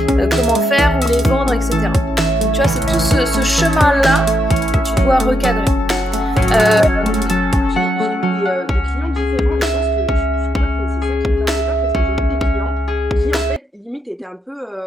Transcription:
Already playing: E3 G#3 C#4 G#4 E5
0.08 C#2 C#4, kick, closed hi-hat
0.32 E3 E5, snare, closed hi-hat
0.38 closed hi-hat
0.43 closed hi-hat
0.49 closed hi-hat
0.55 G#3, closed hi-hat
0.78 C#2 E3 C#4, kick, closed hi-hat
1.02 E5, closed hi-hat
1.07 closed hi-hat
1.13 closed hi-hat
1.19 closed hi-hat
1.25 A1 E3 A3 C#4 E4 C#5, kick, closed hi-hat
1.47 A3, closed hi-hat
1.72 E3 A4, closed hi-hat
1.94 A1 C#4, kick, closed hi-hat
2.18 E3 E5, snare, closed hi-hat
2.41 A3, closed hi-hat
2.64 A1 C#2 A2 E3 C#4, kick, closed hi-hat
2.70 closed hi-hat
2.76 closed hi-hat
2.82 closed hi-hat
2.87 E5, closed hi-hat
2.93 closed hi-hat
2.99 closed hi-hat
3.05 closed hi-hat
3.11 A1 E3 C#4, kick, closed hi-hat
3.34 A3, closed hi-hat, open hi-hat
3.42 closed hi-hat
3.50 closed hi-hat
3.57 E3 A4, closed hi-hat
3.65 closed hi-hat
3.73 closed hi-hat
3.81 A1 C#4, kick, closed hi-hat
4.04 E3 E5, snare, closed hi-hat
4.16 closed hi-hat
4.27 A3, closed hi-hat
4.50 A1 E3 C#4, kick, closed hi-hat
4.56 closed hi-hat
4.62 closed hi-hat
4.68 closed hi-hat
4.74 A1 E5, kick, closed hi-hat
4.85 closed hi-hat
4.97 F#1 F#3 C#4 A4, kick, closed hi-hat
5.20 A3, closed hi-hat
5.43 F#3 A4, closed hi-hat
5.66 F#1 C#4, kick, closed hi-hat
5.90 F#3 F#5, snare, closed hi-hat
6.13 A3, closed hi-hat
6.36 F#1 C#2 A2 F#3 C#4, kick, closed hi-hat
6.42 closed hi-hat
6.48 closed hi-hat
6.54 closed hi-hat
6.60 F#5, closed hi-hat
6.66 closed hi-hat
6.71 closed hi-hat
6.77 closed hi-hat
6.82 F#1 F#3 C#4, kick, closed hi-hat
7.06 A3, closed hi-hat, open hi-hat
7.14 closed hi-hat
7.22 closed hi-hat
7.29 F#3 A4, closed hi-hat
7.53 F#1 C#4, kick, closed hi-hat
7.76 F#3 F#5
8.00 A3
8.23 F#3 C#4
8.46 F#5
8.69 C#2 C#4, kick
9.16 G#4
9.39 C#2, kick
9.62 E5, snare
10.08 C#2 C#4, kick
10.55 C#2 C#4, kick
11.02 G#4
11.25 C#2, kick
11.48 E5, snare
11.95 C#2 C#4, kick
12.18 C#2, kick
12.41 C#2 C#4, kick
12.88 G#4
13.11 C#2, kick
13.34 E5, snare

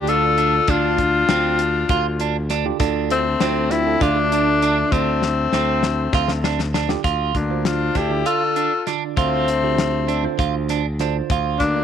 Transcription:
Already playing: D2 D3 D4 F4 G4 D5
0.07 D4 F4 A4, closed hi-hat
0.38 D4, closed hi-hat
0.68 D2 D4 F4, kick, closed hi-hat
0.98 kick, closed hi-hat
1.29 D2 C4, snare, closed hi-hat
1.59 closed hi-hat
1.89 D2 F4, kick, closed hi-hat
2.20 D4, closed hi-hat
2.50 D4, snare, closed hi-hat
2.65 D3 D4 F4 G4
2.79 D2 D3 D4 F4 A4, kick, closed hi-hat
3.10 A3 C4, closed hi-hat
3.40 D2 D3 C4 D4 F4 C5, snare, closed hi-hat
3.70 D3 C4 D4 E4 F4 A4, snare, closed hi-hat
3.85 D3 D4 F4 A4
4.01 D2 A3 D4 F4, kick, closed hi-hat
4.15 D3 D4 F4 A4
4.32 D4, closed hi-hat
4.62 D4, closed hi-hat
4.92 D2 A3 C4 D4, kick, closed hi-hat
5.22 snare
5.53 D2 C4, snare
5.83 snare
6.13 D2 F4, kick, snare
6.28 snare
6.44 D4, snare
6.59 snare
6.74 D4, snare
6.88 D3 D4 F4 G4, snare
7.04 D2 F4, kick, closed hi-hat
7.35 D2 A#3 D4, kick, closed hi-hat
7.49 D3 D4 F4 C5
7.65 D4 F4, snare, closed hi-hat
7.95 D2 D4 E4 G4, kick, snare, closed hi-hat
8.10 D3 D4 F4 D5
8.26 F4 A4, closed hi-hat
8.56 D4, closed hi-hat
8.87 D3 D4 F4 D5, snare, closed hi-hat
9.17 D2 A3 C4 F4, kick, closed hi-hat
9.48 closed hi-hat
9.62 D3 D4 F4 G4
9.79 snare, closed hi-hat
10.09 D4, closed hi-hat
10.23 D3 D4 F4 C5
10.39 D2 F4, kick, closed hi-hat
10.69 D4, snare, closed hi-hat
10.99 D3 D4 F4 C5, snare, closed hi-hat
11.30 D2 F4, kick, closed hi-hat
11.59 D2 A#3 D4, kick, snare, closed hi-hat
11.75 D3 D4 F4 D5

